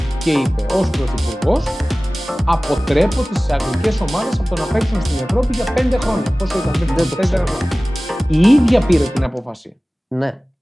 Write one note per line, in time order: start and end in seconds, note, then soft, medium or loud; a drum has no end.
0.00 0.32 F3 medium
0.00 0.32 A#3 medium
0.00 0.32 C4 medium
0.00 0.21 D#4 medium
0.00 0.32 D#4 medium
0.00 0.32 G4 medium
0.00 0.20 A#4 medium
0.00 1.17 G5 medium
0.11 closed hi-hat medium
0.21 1.17 F4 medium
0.21 2.37 C5 medium
0.21 open hi-hat loud
0.35 0.43 F3 medium
0.35 0.43 A#3 medium
0.35 0.44 C4 medium
0.35 0.44 D#4 medium
0.35 0.44 G4 loud
0.45 0.56 D#2 loud
0.45 kick loud
0.45 closed hi-hat medium
0.59 closed hi-hat medium
0.70 1.04 F3 medium
0.70 1.04 A#3 medium
0.70 1.04 C4 medium
0.70 1.05 D#4 medium
0.70 1.05 G4 medium
0.70 open hi-hat loud
0.83 0.91 D#2 loud
0.94 kick loud
0.94 snare loud
0.94 closed hi-hat medium
1.07 1.16 F3 medium
1.07 1.16 A#3 medium
1.07 1.16 C4 medium
1.07 1.16 D#4 medium
1.07 1.16 A#4 medium
1.07 closed hi-hat medium
1.18 1.28 D2 medium
1.18 3.34 D4 medium
1.18 2.38 F5 medium
1.18 open hi-hat loud
1.32 closed hi-hat soft
1.42 1.53 F3 medium
1.42 1.53 A3 medium
1.42 1.53 C4 medium
1.42 1.53 D4 medium
1.42 1.53 A4 medium
1.42 kick loud
1.42 closed hi-hat medium
1.56 1.73 D1 medium
1.56 closed hi-hat medium
1.66 1.83 F3 medium
1.66 1.83 A3 medium
1.66 1.83 C4 medium
1.66 1.83 D4 medium
1.66 1.83 A4 loud
1.66 open hi-hat loud
1.80 1.88 D2 medium
1.80 finger snap medium
1.90 2.01 A1 loud
1.90 2.25 F3 medium
1.90 2.25 A3 medium
1.90 2.25 C4 medium
1.90 2.25 D4 medium
1.90 2.25 A4 medium
1.90 kick loud
1.90 snare loud
1.90 closed hi-hat medium
2.04 closed hi-hat medium
2.15 open hi-hat loud
2.28 2.37 F3 medium
2.28 2.37 A3 medium
2.28 2.37 C4 medium
2.28 2.37 D4 medium
2.28 2.37 A4 loud
2.39 2.49 C2 loud
2.39 3.35 A#4 medium
2.39 3.35 D#6 medium
2.39 kick loud
2.39 closed hi-hat medium
2.53 closed hi-hat medium
2.63 2.98 D#3 medium
2.63 2.98 A#3 medium
2.63 2.98 C4 medium
2.63 2.98 D4 medium
2.63 2.98 G4 medium
2.63 open hi-hat loud
2.77 2.85 C2 loud
2.87 kick loud
2.87 snare loud
2.87 closed hi-hat medium
3.01 3.09 D#3 medium
3.01 3.09 A#3 medium
3.01 3.10 C4 medium
3.01 3.10 D4 medium
3.01 3.10 A4 medium
3.01 closed hi-hat medium
3.12 3.22 C2 medium
3.12 open hi-hat loud
3.25 closed hi-hat soft
3.35 3.47 F1 soft
3.35 3.47 F3 medium
3.35 3.47 A#3 medium
3.35 3.47 C4 medium
3.35 4.08 D#4 medium
3.35 3.47 D#4 medium
3.35 3.47 G4 medium
3.35 4.08 A#4 medium
3.35 5.04 G5 medium
3.35 kick loud
3.35 closed hi-hat medium
3.50 3.66 F1 medium
3.50 closed hi-hat medium
3.60 3.76 F3 medium
3.60 3.77 A#3 medium
3.60 3.77 C4 medium
3.60 3.77 D#4 medium
3.60 3.77 G4 loud
3.60 open hi-hat loud
3.74 3.81 F2 medium
3.74 finger snap medium
3.84 3.94 C2 loud
3.84 4.19 F3 medium
3.84 4.19 A#3 medium
3.84 4.19 C4 medium
3.84 4.19 D#4 medium
3.84 4.19 G4 medium
3.84 kick loud
3.84 snare loud
3.84 closed hi-hat medium
3.98 closed hi-hat medium
4.08 5.04 F4 medium
4.08 5.04 C5 medium
4.08 open hi-hat loud
4.22 4.30 F3 loud
4.22 4.30 A#3 medium
4.22 4.31 C4 medium
4.22 4.31 D#4 medium
4.22 4.31 G4 loud
4.33 4.43 D#2 loud
4.33 kick loud
4.33 closed hi-hat medium
4.46 closed hi-hat medium
4.56 4.91 F3 medium
4.56 4.91 A#3 medium
4.56 4.91 C4 medium
4.56 4.92 D#4 medium
4.56 4.92 G4 medium
4.56 open hi-hat loud
4.71 4.78 D#2 medium
4.81 kick loud
4.81 snare loud
4.81 closed hi-hat medium
4.95 5.03 F3 medium
4.95 5.03 A#3 medium
4.95 5.03 C4 medium
4.95 5.03 D#4 medium
4.95 5.03 A#4 medium
4.95 closed hi-hat medium
5.05 5.15 D2 medium
5.05 7.21 D4 medium
5.05 6.25 C5 medium
5.05 6.25 F5 medium
5.05 open hi-hat loud
5.19 closed hi-hat soft
5.29 5.40 F3 medium
5.29 5.40 A3 medium
5.29 5.40 C4 medium
5.29 5.40 D4 medium
5.29 5.41 A4 medium
5.29 kick loud
5.29 closed hi-hat medium
5.43 5.69 D1 medium
5.43 closed hi-hat soft
5.54 open hi-hat loud
5.67 5.98 D2 medium
5.67 5.76 F3 medium
5.67 5.76 A3 medium
5.67 5.76 C4 medium
5.67 5.76 D4 medium
5.67 5.76 C5 loud
5.67 finger snap medium
5.67 closed hi-hat soft
5.78 kick loud
5.78 snare loud
5.78 closed hi-hat medium
5.92 closed hi-hat medium
6.02 6.12 D1 medium
6.02 6.48 D#3 medium
6.02 6.48 A#3 medium
6.02 6.48 C4 medium
6.02 6.48 D4 medium
6.02 6.48 F4 loud
6.02 open hi-hat loud
6.16 6.23 A2 medium
6.26 6.36 C2 loud
6.26 7.94 A#4 medium
6.26 7.22 D#6 medium
6.26 kick loud
6.26 closed hi-hat medium
6.40 closed hi-hat medium
6.50 6.85 D#3 medium
6.50 6.85 A#3 medium
6.50 6.85 C4 medium
6.50 6.85 D4 medium
6.50 6.85 G4 medium
6.50 open hi-hat loud
6.64 6.72 C2 medium
6.75 kick loud
6.75 snare loud
6.75 closed hi-hat medium
6.88 6.97 D#3 medium
6.88 6.97 A#3 medium
6.88 6.97 C4 medium
6.88 6.97 D4 medium
6.88 6.97 A4 medium
6.88 closed hi-hat medium
6.99 7.09 C2 medium
6.99 open hi-hat loud
7.13 closed hi-hat soft
7.23 7.34 F1 soft
7.23 7.34 F3 medium
7.23 7.34 A#3 medium
7.23 7.34 C4 medium
7.23 7.95 D#4 medium
7.23 7.34 D#4 medium
7.23 7.34 G4 medium
7.23 8.91 G5 medium
7.23 kick loud
7.23 closed hi-hat medium
7.37 7.54 F1 medium
7.37 closed hi-hat soft
7.47 7.64 F3 medium
7.47 7.64 A#3 medium
7.47 7.64 C4 medium
7.47 7.64 D#4 medium
7.47 7.64 G4 loud
7.47 open hi-hat loud
7.61 7.69 F2 medium
7.61 finger snap medium
7.71 7.81 C2 loud
7.71 8.06 F3 medium
7.71 8.06 A#3 medium
7.71 8.06 C4 medium
7.71 8.06 D#4 medium
7.71 8.06 G4 medium
7.71 kick loud
7.71 snare loud
7.71 closed hi-hat medium
7.85 closed hi-hat medium
7.96 8.91 F4 medium
7.96 9.26 C5 medium
7.96 open hi-hat loud
8.09 8.18 F3 loud
8.09 8.18 A#3 medium
8.09 8.18 C4 medium
8.09 8.18 D#4 medium
8.09 8.18 G4 loud
8.20 8.30 D#2 loud
8.20 kick loud
8.20 closed hi-hat medium
8.34 closed hi-hat medium
8.44 8.78 F3 medium
8.44 8.79 A#3 medium
8.44 8.79 C4 medium
8.44 8.79 D#4 medium
8.44 8.79 G4 medium
8.44 open hi-hat loud
8.58 8.65 D#2 medium
8.68 kick loud
8.68 snare loud
8.68 closed hi-hat medium
8.82 8.90 F3 medium
8.82 8.90 A#3 medium
8.82 8.90 C4 medium
8.82 8.90 D#4 medium
8.82 8.90 A#4 medium
8.82 closed hi-hat medium
8.92 9.03 D2 medium
8.92 9.26 D4 medium
8.92 9.26 F5 medium
8.92 open hi-hat loud
9.06 closed hi-hat soft
9.16 9.26 F3 medium
9.16 9.26 A3 medium
9.16 9.26 C4 medium
9.16 9.26 D4 medium
9.16 9.26 A4 medium
9.16 kick loud
9.16 closed hi-hat medium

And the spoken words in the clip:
και είπε ως Πρωθυπουργός αποτρέπω τις αγγλικές ομάδες από το να παίξουν στην Ευρώπη για πέντε χρόνια. Πόσο ήταν, δεν, Δεν θυμάμαι, το τέσσερα ξέρω. χρόνια. Η ίδια πήρε την απόφαση ναι,